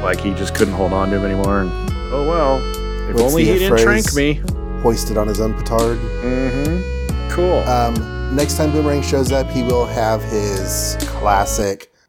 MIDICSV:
0, 0, Header, 1, 6, 480
1, 0, Start_track
1, 0, Tempo, 869565
1, 1036, Time_signature, 6, 3, 24, 8
1, 6415, End_track
2, 0, Start_track
2, 0, Title_t, "Tine electric piano"
2, 0, Program_c, 0, 4
2, 0, Control_c, 0, 64, 127
2, 0, Note_on_c, 0, 52, 66
2, 0, Note_on_c, 0, 66, 63
2, 0, Note_on_c, 0, 68, 78
2, 0, Note_on_c, 0, 75, 60
2, 1001, Note_off_c, 0, 52, 0
2, 1012, Note_off_c, 0, 75, 0
2, 1012, Note_on_c, 0, 55, 63
2, 1022, Note_off_c, 0, 66, 0
2, 1034, Note_on_c, 0, 65, 60
2, 1035, Note_off_c, 0, 68, 0
2, 1042, Control_c, 0, 64, 0
2, 1055, Note_on_c, 0, 69, 61
2, 1078, Note_on_c, 0, 71, 74
2, 1153, Control_c, 0, 64, 127
2, 2442, Note_off_c, 0, 55, 0
2, 2451, Note_on_c, 0, 54, 79
2, 2453, Note_off_c, 0, 65, 0
2, 2464, Note_off_c, 0, 69, 0
2, 2473, Note_on_c, 0, 64, 73
2, 2475, Note_off_c, 0, 71, 0
2, 2484, Control_c, 0, 64, 0
2, 2494, Note_on_c, 0, 68, 71
2, 2515, Note_on_c, 0, 69, 86
2, 2571, Control_c, 0, 64, 127
2, 3881, Note_off_c, 0, 54, 0
2, 3893, Note_off_c, 0, 64, 0
2, 3903, Note_off_c, 0, 68, 0
2, 3907, Note_on_c, 0, 47, 65
2, 3914, Note_off_c, 0, 69, 0
2, 3919, Note_on_c, 0, 57, 63
2, 3923, Control_c, 0, 64, 0
2, 3928, Note_on_c, 0, 62, 61
2, 3939, Note_on_c, 0, 71, 60
2, 3964, Note_off_c, 0, 71, 0
2, 3974, Note_on_c, 0, 73, 69
2, 4024, Control_c, 0, 64, 127
2, 4626, Note_on_c, 0, 52, 61
2, 4629, Note_off_c, 0, 62, 0
2, 4632, Note_off_c, 0, 47, 0
2, 4636, Note_on_c, 0, 62, 62
2, 4638, Note_off_c, 0, 57, 0
2, 4642, Control_c, 0, 64, 0
2, 4646, Note_on_c, 0, 53, 59
2, 4658, Note_on_c, 0, 68, 67
2, 4665, Note_off_c, 0, 73, 0
2, 4726, Control_c, 0, 64, 127
2, 5328, Note_on_c, 0, 57, 63
2, 5345, Note_off_c, 0, 68, 0
2, 5351, Note_off_c, 0, 52, 0
2, 5352, Note_on_c, 0, 68, 64
2, 5356, Note_off_c, 0, 62, 0
2, 5361, Note_off_c, 0, 53, 0
2, 5363, Control_c, 0, 64, 0
2, 5372, Note_on_c, 0, 71, 61
2, 5393, Note_on_c, 0, 73, 77
2, 5456, Control_c, 0, 64, 127
2, 6415, Note_off_c, 0, 57, 0
2, 6415, Note_off_c, 0, 68, 0
2, 6415, Note_off_c, 0, 71, 0
2, 6415, Note_off_c, 0, 73, 0
2, 6415, End_track
3, 0, Start_track
3, 0, Title_t, "Tenor saxophone"
3, 0, Program_c, 1, 66
3, 0, Note_on_c, 1, 63, 103
3, 81, Note_on_c, 1, 61, 82
3, 89, Note_off_c, 1, 63, 0
3, 325, Note_on_c, 1, 64, 100
3, 333, Note_off_c, 1, 61, 0
3, 807, Note_on_c, 1, 66, 94
3, 815, Note_off_c, 1, 64, 0
3, 1042, Note_off_c, 1, 66, 0
3, 1048, Note_on_c, 1, 69, 107
3, 1980, Note_off_c, 1, 69, 0
3, 3213, Note_on_c, 1, 71, 117
3, 3926, Note_on_c, 1, 69, 104
3, 3935, Note_off_c, 1, 71, 0
3, 4408, Note_on_c, 1, 66, 88
3, 4417, Note_off_c, 1, 69, 0
3, 4642, Note_off_c, 1, 66, 0
3, 4647, Note_on_c, 1, 65, 101
3, 5100, Note_off_c, 1, 65, 0
3, 5130, Note_on_c, 1, 64, 102
3, 5672, Note_off_c, 1, 64, 0
3, 5849, Note_on_c, 1, 63, 83
3, 6090, Note_on_c, 1, 61, 96
3, 6098, Note_off_c, 1, 63, 0
3, 6415, Note_off_c, 1, 61, 0
3, 6415, End_track
4, 0, Start_track
4, 0, Title_t, "Horn section"
4, 0, Program_c, 2, 61
4, 0, Note_on_c, 2, 52, 72
4, 0, Note_on_c, 2, 59, 71
4, 0, Note_on_c, 2, 66, 84
4, 775, Note_off_c, 2, 52, 0
4, 775, Note_off_c, 2, 59, 0
4, 775, Note_off_c, 2, 66, 0
4, 1039, Note_on_c, 2, 53, 72
4, 1039, Note_on_c, 2, 62, 76
4, 1039, Note_on_c, 2, 69, 81
4, 2216, Note_off_c, 2, 53, 0
4, 2216, Note_off_c, 2, 62, 0
4, 2216, Note_off_c, 2, 69, 0
4, 2476, Note_on_c, 2, 52, 74
4, 2476, Note_on_c, 2, 61, 67
4, 2476, Note_on_c, 2, 68, 78
4, 3654, Note_off_c, 2, 52, 0
4, 3654, Note_off_c, 2, 61, 0
4, 3654, Note_off_c, 2, 68, 0
4, 3916, Note_on_c, 2, 66, 74
4, 3917, Note_on_c, 2, 50, 70
4, 3917, Note_on_c, 2, 61, 68
4, 4387, Note_off_c, 2, 50, 0
4, 4387, Note_off_c, 2, 61, 0
4, 4387, Note_off_c, 2, 66, 0
4, 4636, Note_on_c, 2, 68, 77
4, 4637, Note_on_c, 2, 53, 64
4, 4638, Note_on_c, 2, 62, 68
4, 5107, Note_off_c, 2, 53, 0
4, 5107, Note_off_c, 2, 62, 0
4, 5107, Note_off_c, 2, 68, 0
4, 5356, Note_on_c, 2, 52, 73
4, 5356, Note_on_c, 2, 61, 76
4, 5356, Note_on_c, 2, 69, 80
4, 6415, Note_off_c, 2, 52, 0
4, 6415, Note_off_c, 2, 61, 0
4, 6415, Note_off_c, 2, 69, 0
4, 6415, End_track
5, 0, Start_track
5, 0, Title_t, "Analog synth bass"
5, 0, Program_c, 3, 38
5, 0, Note_on_c, 3, 28, 109
5, 568, Note_on_c, 3, 30, 92
5, 576, Note_off_c, 3, 28, 0
5, 803, Note_on_c, 3, 32, 93
5, 811, Note_off_c, 3, 30, 0
5, 1017, Note_off_c, 3, 32, 0
5, 1042, Note_on_c, 3, 31, 104
5, 1497, Note_off_c, 3, 31, 0
5, 1528, Note_on_c, 3, 31, 88
5, 2220, Note_off_c, 3, 31, 0
5, 2241, Note_on_c, 3, 31, 90
5, 2457, Note_off_c, 3, 31, 0
5, 2480, Note_on_c, 3, 30, 102
5, 3416, Note_off_c, 3, 30, 0
5, 3446, Note_on_c, 3, 28, 85
5, 3681, Note_on_c, 3, 36, 93
5, 3689, Note_off_c, 3, 28, 0
5, 3896, Note_off_c, 3, 36, 0
5, 3920, Note_on_c, 3, 35, 111
5, 4376, Note_off_c, 3, 35, 0
5, 4402, Note_on_c, 3, 35, 87
5, 4617, Note_off_c, 3, 35, 0
5, 4645, Note_on_c, 3, 40, 96
5, 5098, Note_off_c, 3, 40, 0
5, 5121, Note_on_c, 3, 34, 91
5, 5336, Note_off_c, 3, 34, 0
5, 5360, Note_on_c, 3, 33, 113
5, 6296, Note_off_c, 3, 33, 0
5, 6327, Note_on_c, 3, 32, 91
5, 6415, Note_off_c, 3, 32, 0
5, 6415, End_track
6, 0, Start_track
6, 0, Title_t, "Drums"
6, 75, Note_on_c, 9, 42, 70
6, 130, Note_off_c, 9, 42, 0
6, 317, Note_on_c, 9, 42, 82
6, 327, Note_on_c, 9, 38, 114
6, 372, Note_off_c, 9, 42, 0
6, 382, Note_off_c, 9, 38, 0
6, 795, Note_on_c, 9, 42, 66
6, 798, Note_on_c, 9, 36, 92
6, 850, Note_off_c, 9, 42, 0
6, 853, Note_off_c, 9, 36, 0
6, 1037, Note_on_c, 9, 36, 120
6, 1038, Note_on_c, 9, 42, 71
6, 1092, Note_off_c, 9, 36, 0
6, 1093, Note_off_c, 9, 42, 0
6, 1513, Note_on_c, 9, 42, 68
6, 1568, Note_off_c, 9, 42, 0
6, 1755, Note_on_c, 9, 42, 83
6, 1764, Note_on_c, 9, 38, 104
6, 1810, Note_off_c, 9, 42, 0
6, 1819, Note_off_c, 9, 38, 0
6, 2233, Note_on_c, 9, 42, 63
6, 2237, Note_on_c, 9, 36, 93
6, 2288, Note_off_c, 9, 42, 0
6, 2292, Note_off_c, 9, 36, 0
6, 2475, Note_on_c, 9, 36, 121
6, 2475, Note_on_c, 9, 42, 68
6, 2530, Note_off_c, 9, 42, 0
6, 2531, Note_off_c, 9, 36, 0
6, 2952, Note_on_c, 9, 42, 69
6, 3007, Note_off_c, 9, 42, 0
6, 3194, Note_on_c, 9, 42, 87
6, 3204, Note_on_c, 9, 38, 112
6, 3250, Note_off_c, 9, 42, 0
6, 3259, Note_off_c, 9, 38, 0
6, 3672, Note_on_c, 9, 42, 66
6, 3676, Note_on_c, 9, 36, 96
6, 3727, Note_off_c, 9, 42, 0
6, 3731, Note_off_c, 9, 36, 0
6, 3914, Note_on_c, 9, 42, 70
6, 3915, Note_on_c, 9, 36, 111
6, 3969, Note_off_c, 9, 42, 0
6, 3970, Note_off_c, 9, 36, 0
6, 4392, Note_on_c, 9, 42, 74
6, 4396, Note_on_c, 9, 36, 94
6, 4447, Note_off_c, 9, 42, 0
6, 4451, Note_off_c, 9, 36, 0
6, 4633, Note_on_c, 9, 42, 86
6, 4642, Note_on_c, 9, 38, 107
6, 4688, Note_off_c, 9, 42, 0
6, 4698, Note_off_c, 9, 38, 0
6, 5111, Note_on_c, 9, 42, 65
6, 5115, Note_on_c, 9, 36, 99
6, 5167, Note_off_c, 9, 42, 0
6, 5171, Note_off_c, 9, 36, 0
6, 5354, Note_on_c, 9, 42, 72
6, 5355, Note_on_c, 9, 36, 113
6, 5409, Note_off_c, 9, 42, 0
6, 5410, Note_off_c, 9, 36, 0
6, 5832, Note_on_c, 9, 42, 68
6, 5887, Note_off_c, 9, 42, 0
6, 6073, Note_on_c, 9, 42, 84
6, 6083, Note_on_c, 9, 38, 116
6, 6128, Note_off_c, 9, 42, 0
6, 6138, Note_off_c, 9, 38, 0
6, 6415, End_track
0, 0, End_of_file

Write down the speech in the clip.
like he just couldn't hold on to him anymore, and oh well. If What's only he didn't trank me. hoisted on his own petard. Mm-hmm. Cool. Um, next time Boomerang shows up, he will have his classic